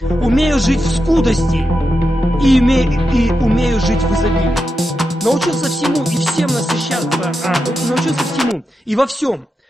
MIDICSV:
0, 0, Header, 1, 7, 480
1, 0, Start_track
1, 0, Tempo, 425532
1, 1316, Time_signature, 4, 2, 24, 8
1, 9606, End_track
2, 0, Start_track
2, 0, Title_t, "Ambient pad"
2, 0, Program_c, 0, 92
2, 0, Note_on_c, 0, 64, 76
2, 0, Note_on_c, 0, 71, 76
2, 0, Note_on_c, 0, 79, 82
2, 0, Note_on_c, 0, 83, 76
2, 9606, Note_off_c, 0, 64, 0
2, 9606, Note_off_c, 0, 71, 0
2, 9606, Note_off_c, 0, 79, 0
2, 9606, Note_off_c, 0, 83, 0
2, 9606, End_track
3, 0, Start_track
3, 0, Title_t, "Synth arpeggio sound"
3, 0, Program_c, 1, 84
3, 116, Note_on_c, 1, 53, 102
3, 176, Note_off_c, 1, 53, 0
3, 237, Note_on_c, 1, 50, 75
3, 326, Note_off_c, 1, 50, 0
3, 357, Note_on_c, 1, 52, 79
3, 446, Note_off_c, 1, 52, 0
3, 477, Note_on_c, 1, 52, 75
3, 566, Note_off_c, 1, 52, 0
3, 716, Note_on_c, 1, 53, 98
3, 776, Note_off_c, 1, 53, 0
3, 836, Note_on_c, 1, 50, 79
3, 926, Note_off_c, 1, 50, 0
3, 956, Note_on_c, 1, 52, 74
3, 1046, Note_off_c, 1, 52, 0
3, 1076, Note_on_c, 1, 52, 73
3, 1166, Note_off_c, 1, 52, 0
3, 1314, Note_on_c, 1, 53, 102
3, 1375, Note_off_c, 1, 53, 0
3, 1435, Note_on_c, 1, 50, 75
3, 1525, Note_off_c, 1, 50, 0
3, 1555, Note_on_c, 1, 52, 73
3, 1645, Note_off_c, 1, 52, 0
3, 1675, Note_on_c, 1, 52, 77
3, 1765, Note_off_c, 1, 52, 0
3, 1915, Note_on_c, 1, 53, 99
3, 1975, Note_off_c, 1, 53, 0
3, 2035, Note_on_c, 1, 50, 79
3, 2126, Note_off_c, 1, 50, 0
3, 2156, Note_on_c, 1, 52, 76
3, 2245, Note_off_c, 1, 52, 0
3, 2276, Note_on_c, 1, 52, 78
3, 2366, Note_off_c, 1, 52, 0
3, 2516, Note_on_c, 1, 53, 99
3, 2576, Note_off_c, 1, 53, 0
3, 2635, Note_on_c, 1, 50, 78
3, 2725, Note_off_c, 1, 50, 0
3, 2755, Note_on_c, 1, 52, 81
3, 2846, Note_off_c, 1, 52, 0
3, 2876, Note_on_c, 1, 52, 75
3, 2966, Note_off_c, 1, 52, 0
3, 3115, Note_on_c, 1, 53, 99
3, 3176, Note_off_c, 1, 53, 0
3, 3235, Note_on_c, 1, 50, 82
3, 3325, Note_off_c, 1, 50, 0
3, 3356, Note_on_c, 1, 52, 75
3, 3446, Note_off_c, 1, 52, 0
3, 3475, Note_on_c, 1, 52, 76
3, 3566, Note_off_c, 1, 52, 0
3, 3715, Note_on_c, 1, 53, 102
3, 3776, Note_off_c, 1, 53, 0
3, 3837, Note_on_c, 1, 50, 74
3, 3926, Note_off_c, 1, 50, 0
3, 3956, Note_on_c, 1, 52, 76
3, 4046, Note_off_c, 1, 52, 0
3, 4076, Note_on_c, 1, 52, 75
3, 4166, Note_off_c, 1, 52, 0
3, 4316, Note_on_c, 1, 53, 103
3, 4376, Note_off_c, 1, 53, 0
3, 4436, Note_on_c, 1, 52, 79
3, 4472, Note_off_c, 1, 52, 0
3, 4556, Note_on_c, 1, 52, 102
3, 4592, Note_off_c, 1, 52, 0
3, 4676, Note_on_c, 1, 64, 80
3, 4736, Note_off_c, 1, 64, 0
3, 4797, Note_on_c, 1, 52, 100
3, 4832, Note_off_c, 1, 52, 0
3, 4916, Note_on_c, 1, 52, 72
3, 4976, Note_off_c, 1, 52, 0
3, 5036, Note_on_c, 1, 59, 75
3, 5126, Note_off_c, 1, 59, 0
3, 5155, Note_on_c, 1, 52, 86
3, 5246, Note_off_c, 1, 52, 0
3, 5395, Note_on_c, 1, 53, 99
3, 5456, Note_off_c, 1, 53, 0
3, 5516, Note_on_c, 1, 50, 76
3, 5606, Note_off_c, 1, 50, 0
3, 5636, Note_on_c, 1, 52, 85
3, 5726, Note_off_c, 1, 52, 0
3, 5757, Note_on_c, 1, 52, 76
3, 5846, Note_off_c, 1, 52, 0
3, 5997, Note_on_c, 1, 53, 98
3, 6056, Note_off_c, 1, 53, 0
3, 6117, Note_on_c, 1, 50, 81
3, 6206, Note_off_c, 1, 50, 0
3, 6236, Note_on_c, 1, 52, 74
3, 6325, Note_off_c, 1, 52, 0
3, 6355, Note_on_c, 1, 52, 79
3, 6446, Note_off_c, 1, 52, 0
3, 6594, Note_on_c, 1, 53, 101
3, 6655, Note_off_c, 1, 53, 0
3, 6716, Note_on_c, 1, 50, 79
3, 6805, Note_off_c, 1, 50, 0
3, 6835, Note_on_c, 1, 52, 75
3, 6926, Note_off_c, 1, 52, 0
3, 6956, Note_on_c, 1, 52, 76
3, 7045, Note_off_c, 1, 52, 0
3, 7196, Note_on_c, 1, 53, 102
3, 7256, Note_off_c, 1, 53, 0
3, 7315, Note_on_c, 1, 50, 75
3, 7405, Note_off_c, 1, 50, 0
3, 7435, Note_on_c, 1, 52, 78
3, 7525, Note_off_c, 1, 52, 0
3, 7555, Note_on_c, 1, 52, 83
3, 7645, Note_off_c, 1, 52, 0
3, 7795, Note_on_c, 1, 53, 103
3, 7856, Note_off_c, 1, 53, 0
3, 7916, Note_on_c, 1, 50, 77
3, 8006, Note_off_c, 1, 50, 0
3, 8035, Note_on_c, 1, 52, 82
3, 8126, Note_off_c, 1, 52, 0
3, 8157, Note_on_c, 1, 52, 75
3, 8246, Note_off_c, 1, 52, 0
3, 8395, Note_on_c, 1, 53, 102
3, 8455, Note_off_c, 1, 53, 0
3, 8515, Note_on_c, 1, 50, 85
3, 8605, Note_off_c, 1, 50, 0
3, 8636, Note_on_c, 1, 52, 80
3, 8726, Note_off_c, 1, 52, 0
3, 8755, Note_on_c, 1, 52, 74
3, 8845, Note_off_c, 1, 52, 0
3, 8994, Note_on_c, 1, 52, 98
3, 9055, Note_off_c, 1, 52, 0
3, 9115, Note_on_c, 1, 50, 73
3, 9205, Note_off_c, 1, 50, 0
3, 9234, Note_on_c, 1, 52, 71
3, 9325, Note_off_c, 1, 52, 0
3, 9355, Note_on_c, 1, 52, 73
3, 9445, Note_off_c, 1, 52, 0
3, 9606, End_track
4, 0, Start_track
4, 0, Title_t, "Detuned saw bass"
4, 0, Program_c, 2, 39
4, 0, Note_on_c, 2, 28, 90
4, 5133, Note_off_c, 2, 28, 0
4, 9606, End_track
5, 0, Start_track
5, 0, Title_t, "Riser"
5, 0, Program_c, 3, 103
5, 5156, Note_on_c, 3, 60, 80
5, 9606, Note_off_c, 3, 60, 0
5, 9606, End_track
6, 0, Start_track
6, 0, Title_t, "Swell"
6, 0, Program_c, 4, 103
6, 4196, Note_on_c, 4, 60, 75
6, 5156, Note_off_c, 4, 60, 0
6, 9606, End_track
7, 0, Start_track
7, 0, Title_t, "Drums"
7, 106, Note_on_c, 9, 51, 63
7, 219, Note_off_c, 9, 51, 0
7, 234, Note_on_c, 9, 38, 38
7, 347, Note_off_c, 9, 38, 0
7, 354, Note_on_c, 9, 51, 90
7, 467, Note_off_c, 9, 51, 0
7, 482, Note_on_c, 9, 38, 49
7, 590, Note_on_c, 9, 46, 74
7, 595, Note_off_c, 9, 38, 0
7, 703, Note_off_c, 9, 46, 0
7, 836, Note_on_c, 9, 51, 77
7, 949, Note_off_c, 9, 51, 0
7, 952, Note_on_c, 9, 38, 55
7, 1065, Note_off_c, 9, 38, 0
7, 1077, Note_on_c, 9, 51, 64
7, 1190, Note_off_c, 9, 51, 0
7, 1202, Note_on_c, 9, 51, 43
7, 1307, Note_off_c, 9, 51, 0
7, 1307, Note_on_c, 9, 51, 81
7, 1420, Note_off_c, 9, 51, 0
7, 1566, Note_on_c, 9, 51, 63
7, 1678, Note_off_c, 9, 51, 0
7, 1797, Note_on_c, 9, 51, 82
7, 1910, Note_off_c, 9, 51, 0
7, 2032, Note_on_c, 9, 51, 67
7, 2144, Note_off_c, 9, 51, 0
7, 2271, Note_on_c, 9, 51, 86
7, 2384, Note_off_c, 9, 51, 0
7, 2510, Note_on_c, 9, 51, 62
7, 2623, Note_off_c, 9, 51, 0
7, 2629, Note_on_c, 9, 51, 43
7, 2742, Note_off_c, 9, 51, 0
7, 2761, Note_on_c, 9, 51, 80
7, 2873, Note_off_c, 9, 51, 0
7, 2993, Note_on_c, 9, 51, 63
7, 3106, Note_off_c, 9, 51, 0
7, 3231, Note_on_c, 9, 51, 90
7, 3344, Note_off_c, 9, 51, 0
7, 3355, Note_on_c, 9, 38, 34
7, 3468, Note_off_c, 9, 38, 0
7, 3469, Note_on_c, 9, 38, 43
7, 3472, Note_on_c, 9, 51, 72
7, 3582, Note_off_c, 9, 38, 0
7, 3585, Note_off_c, 9, 51, 0
7, 3717, Note_on_c, 9, 51, 86
7, 3830, Note_off_c, 9, 51, 0
7, 3837, Note_on_c, 9, 51, 44
7, 3950, Note_off_c, 9, 51, 0
7, 3958, Note_on_c, 9, 51, 61
7, 4071, Note_off_c, 9, 51, 0
7, 4078, Note_on_c, 9, 38, 35
7, 4190, Note_off_c, 9, 38, 0
7, 4197, Note_on_c, 9, 51, 82
7, 4310, Note_off_c, 9, 51, 0
7, 4321, Note_on_c, 9, 38, 53
7, 4434, Note_off_c, 9, 38, 0
7, 4441, Note_on_c, 9, 46, 75
7, 4554, Note_off_c, 9, 46, 0
7, 4680, Note_on_c, 9, 51, 93
7, 4792, Note_off_c, 9, 51, 0
7, 4795, Note_on_c, 9, 38, 50
7, 4908, Note_off_c, 9, 38, 0
7, 4915, Note_on_c, 9, 51, 67
7, 5027, Note_off_c, 9, 51, 0
7, 5032, Note_on_c, 9, 51, 46
7, 5145, Note_off_c, 9, 51, 0
7, 5155, Note_on_c, 9, 39, 48
7, 5155, Note_on_c, 9, 42, 78
7, 5268, Note_off_c, 9, 39, 0
7, 5268, Note_off_c, 9, 42, 0
7, 5276, Note_on_c, 9, 42, 55
7, 5389, Note_off_c, 9, 42, 0
7, 5395, Note_on_c, 9, 46, 103
7, 5508, Note_off_c, 9, 46, 0
7, 5516, Note_on_c, 9, 42, 54
7, 5629, Note_off_c, 9, 42, 0
7, 5636, Note_on_c, 9, 39, 49
7, 5636, Note_on_c, 9, 42, 81
7, 5749, Note_off_c, 9, 39, 0
7, 5749, Note_off_c, 9, 42, 0
7, 5756, Note_on_c, 9, 42, 55
7, 5869, Note_off_c, 9, 42, 0
7, 5875, Note_on_c, 9, 46, 106
7, 5988, Note_off_c, 9, 46, 0
7, 5996, Note_on_c, 9, 42, 56
7, 6108, Note_off_c, 9, 42, 0
7, 6115, Note_on_c, 9, 39, 53
7, 6115, Note_on_c, 9, 42, 83
7, 6228, Note_off_c, 9, 39, 0
7, 6228, Note_off_c, 9, 42, 0
7, 6235, Note_on_c, 9, 42, 56
7, 6348, Note_off_c, 9, 42, 0
7, 6355, Note_on_c, 9, 46, 102
7, 6467, Note_off_c, 9, 46, 0
7, 6475, Note_on_c, 9, 42, 55
7, 6588, Note_off_c, 9, 42, 0
7, 6594, Note_on_c, 9, 39, 55
7, 6594, Note_on_c, 9, 42, 52
7, 6707, Note_off_c, 9, 39, 0
7, 6707, Note_off_c, 9, 42, 0
7, 6715, Note_on_c, 9, 42, 81
7, 6828, Note_off_c, 9, 42, 0
7, 6834, Note_on_c, 9, 46, 110
7, 6947, Note_off_c, 9, 46, 0
7, 6955, Note_on_c, 9, 42, 54
7, 7068, Note_off_c, 9, 42, 0
7, 7075, Note_on_c, 9, 39, 57
7, 7075, Note_on_c, 9, 42, 81
7, 7187, Note_off_c, 9, 39, 0
7, 7187, Note_off_c, 9, 42, 0
7, 7196, Note_on_c, 9, 42, 55
7, 7309, Note_off_c, 9, 42, 0
7, 7315, Note_on_c, 9, 46, 106
7, 7428, Note_off_c, 9, 46, 0
7, 7436, Note_on_c, 9, 42, 56
7, 7549, Note_off_c, 9, 42, 0
7, 7556, Note_on_c, 9, 39, 62
7, 7556, Note_on_c, 9, 42, 79
7, 7669, Note_off_c, 9, 39, 0
7, 7669, Note_off_c, 9, 42, 0
7, 7676, Note_on_c, 9, 42, 55
7, 7788, Note_off_c, 9, 42, 0
7, 7794, Note_on_c, 9, 46, 111
7, 7907, Note_off_c, 9, 46, 0
7, 7916, Note_on_c, 9, 42, 56
7, 8029, Note_off_c, 9, 42, 0
7, 8035, Note_on_c, 9, 39, 66
7, 8035, Note_on_c, 9, 42, 84
7, 8148, Note_off_c, 9, 39, 0
7, 8148, Note_off_c, 9, 42, 0
7, 8156, Note_on_c, 9, 42, 57
7, 8269, Note_off_c, 9, 42, 0
7, 8275, Note_on_c, 9, 46, 105
7, 8388, Note_off_c, 9, 46, 0
7, 8396, Note_on_c, 9, 42, 56
7, 8509, Note_off_c, 9, 42, 0
7, 8515, Note_on_c, 9, 39, 69
7, 8515, Note_on_c, 9, 42, 56
7, 8628, Note_off_c, 9, 39, 0
7, 8628, Note_off_c, 9, 42, 0
7, 8635, Note_on_c, 9, 42, 82
7, 8748, Note_off_c, 9, 42, 0
7, 8755, Note_on_c, 9, 46, 116
7, 8867, Note_off_c, 9, 46, 0
7, 8876, Note_on_c, 9, 42, 54
7, 8988, Note_off_c, 9, 42, 0
7, 8994, Note_on_c, 9, 39, 75
7, 8994, Note_on_c, 9, 42, 79
7, 9107, Note_off_c, 9, 39, 0
7, 9107, Note_off_c, 9, 42, 0
7, 9116, Note_on_c, 9, 42, 57
7, 9229, Note_off_c, 9, 42, 0
7, 9235, Note_on_c, 9, 39, 76
7, 9235, Note_on_c, 9, 46, 110
7, 9348, Note_off_c, 9, 39, 0
7, 9348, Note_off_c, 9, 46, 0
7, 9356, Note_on_c, 9, 42, 55
7, 9468, Note_off_c, 9, 42, 0
7, 9475, Note_on_c, 9, 39, 80
7, 9475, Note_on_c, 9, 42, 81
7, 9588, Note_off_c, 9, 39, 0
7, 9588, Note_off_c, 9, 42, 0
7, 9606, End_track
0, 0, End_of_file